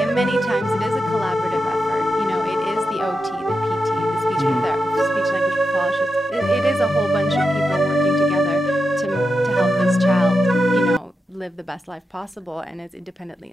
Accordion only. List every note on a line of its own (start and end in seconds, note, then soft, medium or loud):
0.06 0.14 C#5 medium
0.14 0.61 B4 medium
0.61 2.95 A4 medium
2.98 3.49 G4 soft
3.47 5.00 A4 medium
4.97 6.29 C#5 medium
6.32 6.39 E5 medium
6.38 7.33 D5 medium
7.28 7.36 E5 medium
7.36 7.75 E5 medium
7.36 7.43 F#5 medium
7.72 8.68 D5 medium
8.67 9.05 C#5 medium
9.06 9.13 C#5 medium
9.11 9.60 B4 medium
9.56 9.82 D5 medium
9.78 10.04 C#5 medium
10.03 10.45 D5 medium
10.44 10.51 C#5 medium
10.48 10.97 B4 medium